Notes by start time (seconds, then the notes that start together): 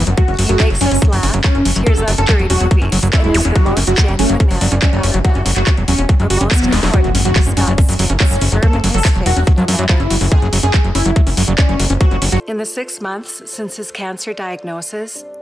0.07 F#1 F#3, closed hi-hat
0.17 F#3 F#4, kick, closed hi-hat
0.28 F#1 C#4, closed hi-hat
0.39 F#1 F#3, open hi-hat
0.49 F#1 F#3 F#4, closed hi-hat
0.60 C#4, kick, clap, closed hi-hat
0.70 F#1 F#3, closed hi-hat
0.81 F#1 F#3 C#4, open hi-hat
0.91 F#1 C#4, closed hi-hat
1.02 F#3, kick, closed hi-hat
1.13 F#1 F#3, open hi-hat
1.23 F#1 C#4, open hi-hat
1.34 F#1 F#3, closed hi-hat
1.44 F#3 C#4, kick, clap, closed hi-hat
1.55 F#1 C#4, closed hi-hat
1.65 F#1 F#3, open hi-hat
1.76 F#1 F#3, closed hi-hat
1.86 C#4 A4, kick, closed hi-hat
1.97 F#1 F#3, closed hi-hat
2.08 F#1 F#3, open hi-hat
2.18 F#1 C#4 A4, closed hi-hat
2.29 F#3, kick, clap, closed hi-hat
2.39 E1 F#3, closed hi-hat
2.50 E1 C#4 F#4, open hi-hat
2.60 E1 F#3, closed hi-hat
2.71 F#3, kick, closed hi-hat
2.82 F#1 C#4, closed hi-hat
2.92 F#1 F#3, open hi-hat
3.03 F#1 F#3, closed hi-hat
3.13 C#4 E4, kick, clap, closed hi-hat
3.24 E1 F#3, closed hi-hat
3.34 E1 F#3, open hi-hat, zap
3.45 E1 C#4, closed hi-hat
3.56 F#3 F#4, kick, closed hi-hat
3.66 F#1 F#3, closed hi-hat
3.77 F#1 C#4, open hi-hat
3.87 F#1 F#3 F#4, closed hi-hat
3.98 F#3, kick, clap, closed hi-hat
4.08 F#1 C#4, closed hi-hat
4.19 F#1 F#3 C#4, open hi-hat
4.29 F#1 F#3, closed hi-hat
4.40 C#4, kick, closed hi-hat
4.51 F#1 F#3, open hi-hat
4.61 F#1 F#3, open hi-hat
4.72 F#1 C#4, closed hi-hat
4.82 F#3 C#4, kick, clap, closed hi-hat
4.93 F#1 F#3, closed hi-hat
5.03 F#1 C#4, open hi-hat
5.14 F#1 F#3, closed hi-hat
5.25 F#3 F#4, kick, closed hi-hat
5.35 F#1 C#4, closed hi-hat
5.46 F#1 F#3, open hi-hat
5.56 F#1 F#3 F#4, clap, closed hi-hat
5.67 C#4, kick, clap, closed hi-hat
5.77 E1 F#3, closed hi-hat
5.88 E1 F#3 C#4, open hi-hat
5.99 E1 C#4, closed hi-hat
6.09 F#3, kick, closed hi-hat
6.20 F#1 F#3, closed hi-hat
6.30 F#1 F#4, open hi-hat
6.41 F#1 C#4, closed hi-hat
6.51 F#3 B3, kick, clap, closed hi-hat
6.62 E1 F#3, closed hi-hat
6.72 E1 G#3, snare, open hi-hat
6.83 E1 F#3, snare, open hi-hat
6.94 F#3 F#4, kick, closed hi-hat, impact
7.04 F#1 F#3, closed hi-hat
7.15 F#1 C#4, open hi-hat
7.25 F#1 F#3 F#4, closed hi-hat
7.36 F#3, kick, clap, closed hi-hat
7.46 F#1 C#4, closed hi-hat
7.57 F#1 F#3 C#4, open hi-hat
7.68 F#1 F#3, closed hi-hat
7.78 C#4, kick, closed hi-hat
7.89 F#1 F#3, open hi-hat
7.99 F#1 F#3, open hi-hat
8.10 F#1 C#4, closed hi-hat
8.20 F#3 C#4, kick, clap, closed hi-hat
8.31 F#1 F#3, closed hi-hat
8.41 F#1 C#4, open hi-hat
8.52 F#1 F#3, closed hi-hat
8.63 F#3 A4, kick, closed hi-hat
8.73 F#1 C#4, closed hi-hat
8.84 F#1 F#3, open hi-hat
8.94 F#1 F#3 A4, closed hi-hat
9.05 C#4, kick, clap, closed hi-hat
9.15 E1 F#3, closed hi-hat
9.26 E1 F#3 F#4, open hi-hat
9.37 E1 C#4, closed hi-hat
9.47 F#3, kick, closed hi-hat
9.58 F#2 F#3, closed hi-hat
9.68 F#2 C#4, open hi-hat
9.79 F#2 F#3, closed hi-hat
9.89 F#3 E4, kick, clap, closed hi-hat
10.00 F#1 C#4, closed hi-hat
10.10 F#1 F#3, open hi-hat
10.21 F#1 F#3, open hi-hat
10.32 C#4 G#4, kick, closed hi-hat
10.42 F#1 F#3, closed hi-hat
10.53 F#1 F#3, open hi-hat
10.63 F#1 C#4 G#4, closed hi-hat
10.74 F#3, kick, clap, closed hi-hat
10.84 F#1 F#3, closed hi-hat
10.95 F#1 C#4 E4, open hi-hat
11.06 F#1 F#3, closed hi-hat
11.16 F#3, kick, closed hi-hat
11.27 F#1 C#4, open hi-hat
11.37 F#1 F#3, open hi-hat
11.48 F#1 F#3, closed hi-hat
11.58 C#4, kick, clap, closed hi-hat
11.69 F#1 F#3, closed hi-hat
11.79 F#1 F#3, open hi-hat
11.90 F#1 C#4, closed hi-hat
12.01 F#3 F#4, kick, closed hi-hat
12.11 F#1 F#3, closed hi-hat
12.22 F#1 C#4, open hi-hat
12.32 F#1 F#3 F#4, closed hi-hat